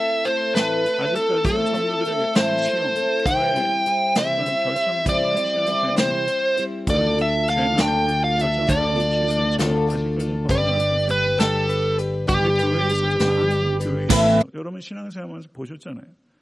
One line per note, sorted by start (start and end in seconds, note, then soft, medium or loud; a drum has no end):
0.00 0.24 A3 soft
0.00 0.24 C4 soft
0.00 0.25 E4 soft
0.00 0.25 A4 soft
0.00 0.27 E5 medium
0.25 0.55 A3 medium
0.25 0.54 C4 soft
0.25 0.54 E4 medium
0.25 0.53 A4 medium
0.25 0.53 C5 medium
0.25 closed hi-hat medium
0.55 0.86 A2 medium
0.55 0.85 E3 soft
0.55 0.83 A3 medium
0.55 0.85 C4 medium
0.55 0.85 E4 medium
0.55 0.85 A4 medium
0.55 1.15 B4 medium
0.55 snare loud
0.55 closed hi-hat medium
0.84 1.15 A3 medium
0.84 1.15 C4 medium
0.84 1.15 E4 medium
0.84 1.14 A4 medium
0.84 closed hi-hat soft
1.15 1.44 A3 soft
1.15 1.44 C4 soft
1.15 1.45 E4 soft
1.15 1.45 A4 soft
1.15 1.44 A4 medium
1.15 closed hi-hat medium
1.44 1.75 A2 medium
1.44 1.75 E3 medium
1.44 1.74 A3 medium
1.44 1.74 C4 medium
1.44 1.74 E4 medium
1.44 1.73 A4 medium
1.44 2.36 A4 medium
1.44 kick loud
1.44 closed hi-hat medium
1.74 2.04 A3 soft
1.74 2.05 C4 soft
1.74 2.05 E4 soft
1.74 2.05 A4 medium
1.74 closed hi-hat soft
2.05 2.36 A3 medium
2.05 2.36 C4 medium
2.05 2.36 E4 medium
2.05 2.36 A4 medium
2.05 closed hi-hat soft
2.35 2.67 A2 soft
2.35 2.67 E3 medium
2.35 2.66 A3 medium
2.35 2.66 C4 medium
2.35 2.67 E4 medium
2.35 2.66 A4 medium
2.35 3.29 C5 medium
2.35 snare loud
2.35 closed hi-hat medium
2.65 2.97 A3 medium
2.65 2.97 C4 medium
2.65 2.96 E4 medium
2.65 2.95 A4 medium
2.65 closed hi-hat soft
2.95 3.27 A3 soft
2.95 3.25 C4 soft
2.95 3.26 E4 soft
2.95 3.26 A4 soft
2.95 closed hi-hat medium
3.26 3.56 C3 medium
3.26 3.56 E3 medium
3.26 3.56 G3 medium
3.26 3.56 C4 medium
3.26 3.55 E4 medium
3.26 3.54 C5 medium
3.26 4.18 G5 medium
3.26 kick loud
3.26 closed hi-hat medium
3.55 3.85 G3 soft
3.55 3.85 C4 soft
3.55 3.86 E4 soft
3.55 3.86 C5 soft
3.55 closed hi-hat medium
3.86 4.16 G3 medium
3.86 4.15 C4 medium
3.86 4.15 E4 medium
3.86 4.15 C5 medium
3.86 closed hi-hat medium
4.15 4.47 C3 medium
4.15 4.47 E3 medium
4.15 4.45 G3 medium
4.15 4.45 C4 medium
4.15 4.46 E4 medium
4.15 4.47 C5 medium
4.15 5.04 E5 medium
4.15 snare medium
4.15 closed hi-hat medium
4.46 4.76 G3 soft
4.46 4.75 C4 soft
4.46 4.75 E4 medium
4.46 4.74 C5 medium
4.46 closed hi-hat medium
4.76 5.05 G3 soft
4.76 5.05 C4 soft
4.76 5.05 E4 soft
4.76 5.06 C5 soft
4.76 closed hi-hat medium
5.05 5.36 C3 medium
5.05 5.36 E3 medium
5.05 5.36 G3 medium
5.05 5.36 C4 medium
5.05 5.35 E4 medium
5.05 5.35 C5 medium
5.05 kick medium
5.05 closed hi-hat medium
5.09 5.94 D5 medium
5.36 5.65 G3 soft
5.36 5.66 C4 soft
5.36 5.66 E4 soft
5.36 5.67 C5 soft
5.36 closed hi-hat medium
5.66 5.96 G3 medium
5.66 5.97 C4 medium
5.66 5.96 E4 medium
5.66 5.95 C5 medium
5.66 closed hi-hat medium
5.96 6.28 C3 medium
5.96 6.28 E3 medium
5.96 6.25 G3 medium
5.96 6.26 C4 medium
5.96 6.26 E4 medium
5.96 6.27 C5 medium
5.96 6.62 C5 medium
5.96 snare loud
5.96 closed hi-hat medium
6.26 6.57 G3 soft
6.26 6.58 C4 medium
6.26 6.57 E4 medium
6.26 6.56 C5 medium
6.26 closed hi-hat medium
6.57 6.89 G3 soft
6.57 6.89 C4 soft
6.57 6.88 E4 soft
6.57 6.87 C5 soft
6.57 closed hi-hat soft
6.87 7.74 D2 medium
6.87 7.18 D3 medium
6.87 7.19 A3 medium
6.87 7.18 D4 medium
6.87 7.17 F4 medium
6.87 7.17 A4 medium
6.87 7.17 D5 medium
6.87 kick medium
6.87 closed hi-hat medium
7.18 7.48 D4 soft
7.18 7.48 F4 soft
7.18 7.48 A4 soft
7.18 7.49 E5 medium
7.18 closed hi-hat medium
7.48 7.77 A3 medium
7.48 7.77 D4 soft
7.48 7.77 F4 medium
7.48 7.76 A4 medium
7.48 7.80 F5 medium
7.48 closed hi-hat soft
7.77 8.65 D2 medium
7.77 8.09 D3 medium
7.77 8.05 A3 medium
7.77 8.07 D4 medium
7.77 8.07 F4 medium
7.77 8.08 A4 medium
7.77 8.24 G5 medium
7.77 snare loud
7.77 closed hi-hat medium
8.06 8.38 A3 medium
8.06 8.36 D4 medium
8.06 8.36 F4 medium
8.06 8.35 A4 medium
8.06 closed hi-hat medium
8.24 8.41 F5 medium
8.36 8.66 D4 soft
8.36 8.66 F4 soft
8.36 8.67 A4 soft
8.36 closed hi-hat medium
8.41 8.70 E5 medium
8.66 9.55 D2 medium
8.66 8.98 D3 medium
8.66 8.98 A3 medium
8.66 8.96 D4 medium
8.66 8.95 F4 medium
8.66 8.95 A4 medium
8.66 9.55 D5 medium
8.66 kick loud
8.66 closed hi-hat medium
8.96 9.27 D4 soft
8.96 9.28 F4 soft
8.96 9.27 A4 medium
8.96 closed hi-hat medium
9.28 9.58 A3 medium
9.28 9.57 D4 medium
9.28 9.57 F4 medium
9.28 9.57 A4 medium
9.28 closed hi-hat medium
9.59 10.46 D2 medium
9.59 9.90 D3 medium
9.59 9.86 A3 medium
9.59 9.87 D4 medium
9.59 9.88 F4 medium
9.59 9.89 A4 medium
9.59 snare medium
9.59 closed hi-hat medium
9.87 10.19 A3 medium
9.87 10.19 D4 medium
9.87 10.19 F4 medium
9.87 10.18 A4 medium
9.87 closed hi-hat medium
10.19 10.48 D4 soft
10.19 10.49 F4 soft
10.19 10.49 A4 medium
10.19 closed hi-hat medium
10.49 11.36 G1 medium
10.49 10.79 G3 medium
10.49 10.79 D4 medium
10.49 10.78 G4 medium
10.49 10.76 B4 medium
10.49 11.07 D5 medium
10.49 kick medium
10.49 closed hi-hat medium
10.78 11.06 D4 soft
10.78 11.06 G4 soft
10.78 11.07 B4 medium
10.78 closed hi-hat soft
11.07 11.38 G3 soft
11.07 11.38 D4 medium
11.07 11.37 G4 medium
11.07 11.36 B4 medium
11.07 closed hi-hat medium
11.11 11.40 B4 medium
11.38 12.26 G1 medium
11.38 11.66 G3 medium
11.38 11.66 D4 medium
11.38 11.68 G4 medium
11.38 11.96 A4 medium
11.38 11.68 B4 medium
11.38 snare loud
11.38 closed hi-hat medium
11.67 11.99 G3 medium
11.67 11.99 D4 medium
11.67 11.98 G4 medium
11.67 11.97 B4 medium
11.67 closed hi-hat soft
11.98 12.26 D4 soft
11.98 12.26 G4 soft
11.98 12.27 B4 medium
11.98 closed hi-hat medium
12.27 13.16 G1 medium
12.27 12.59 G3 medium
12.27 12.59 D4 medium
12.27 12.59 G4 medium
12.27 13.76 G4 medium
12.27 12.58 B4 medium
12.27 kick loud
12.27 closed hi-hat medium
12.59 12.90 D4 soft
12.59 12.90 G4 soft
12.59 12.90 B4 medium
12.59 closed hi-hat medium
12.89 13.20 G3 soft
12.89 13.21 D4 medium
12.89 13.20 G4 medium
12.89 13.20 B4 medium
12.89 closed hi-hat medium
13.19 14.07 G1 medium
13.19 13.49 G3 medium
13.19 13.50 D4 medium
13.19 13.51 G4 medium
13.19 13.51 B4 medium
13.19 snare medium
13.19 closed hi-hat medium
13.50 13.81 G3 medium
13.50 13.80 D4 medium
13.50 13.80 G4 medium
13.50 13.79 B4 medium
13.50 closed hi-hat medium
13.80 14.11 D4 soft
13.80 14.11 G4 soft
13.80 14.11 B4 medium
13.80 closed hi-hat medium
14.10 14.43 A1 loud
14.10 14.43 A2 medium
14.10 14.43 E3 medium
14.10 14.43 A3 medium
14.10 14.43 B3 medium
14.10 14.43 C4 loud
14.10 14.43 E4 medium
14.10 14.43 E4 loud
14.10 14.43 A4 medium
14.10 14.43 B4 medium
14.10 14.43 B4 loud
14.10 kick loud
14.10 crash loud
14.10 tambourine medium
14.40 ride medium